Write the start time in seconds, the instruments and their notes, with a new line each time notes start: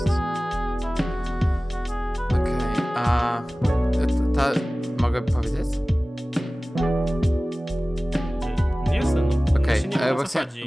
Already playing: synth keys E3 B3 F#4 G#4 D5
0.06 muted trumpet G#4, kick, closed hi-hat, shaker
0.35 closed hi-hat, shaker
0.51 sub bass E1, closed hi-hat, shaker
0.79 closed hi-hat, shaker
0.83 muted trumpet E4
0.96 muted trumpet F#4, snare, closed hi-hat, shaker
1.24 closed hi-hat, shaker
1.41 kick, closed hi-hat
1.70 muted trumpet F#4, closed hi-hat, shaker
1.85 muted trumpet G#4, closed hi-hat, shaker
2.15 muted trumpet B4, closed hi-hat, shaker
2.29 synth keys E3 B3 F#4 G#4 C#5, muted trumpet G#4, kick, closed hi-hat
2.59 closed hi-hat, shaker
2.75 snare, closed hi-hat, shaker
3.04 kick, closed hi-hat, shaker
3.19 closed hi-hat
3.48 closed hi-hat, shaker
3.61 sub bass B1, synth keys B2 B3, kick, closed hi-hat
3.65 synth keys D4 A4 C#5, shaker
3.93 closed hi-hat, shaker
4.09 closed hi-hat, shaker
4.38 closed hi-hat, shaker
4.54 snare, closed hi-hat, shaker
4.83 closed hi-hat, shaker
4.99 kick, closed hi-hat
5.28 kick, closed hi-hat, shaker
5.43 sub bass F#1, closed hi-hat, shaker
5.73 closed hi-hat, shaker
5.88 kick, closed hi-hat
6.18 closed hi-hat, shaker
6.33 snare, closed hi-hat, shaker
6.63 closed hi-hat, shaker
6.75 synth keys E3 B3 F#4, closed hi-hat
6.79 sub bass E1, synth keys G#4 D5
7.07 closed hi-hat, shaker
7.23 kick, closed hi-hat, shaker
7.52 closed hi-hat, shaker
7.67 sub bass E1, closed hi-hat, shaker
7.96 closed hi-hat, shaker
8.12 synth keys D5 G#5, snare, closed hi-hat, shaker
8.41 synth keys F#5 B5, closed hi-hat, shaker
8.57 synth keys F#5 B5, kick, closed hi-hat, shaker
8.86 synth keys D5 G#5, kick, closed hi-hat, shaker
9.00 synth keys C#3 B3, closed hi-hat
9.04 sub bass C#2, synth keys D#4 F4 C#5, shaker
9.31 closed hi-hat, shaker
9.47 kick, closed hi-hat, shaker
9.76 closed hi-hat, shaker
9.92 synth keys F5 A#5, snare, closed hi-hat, shaker